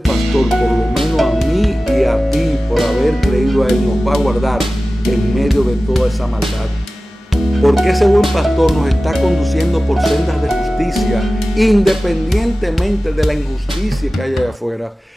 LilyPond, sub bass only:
\new Staff \with { instrumentName = "Sub bass" } { \clef bass \time 4/4 \key fis \minor \tempo 4 = 66 a,,4 a,,4 a,,4. a,,8 | a,,4 a,,4 a,,4. r8 | cis,4 cis,4 cis,4. e,,8 | fis,,4 fis,,4 fis,,4. r8 | }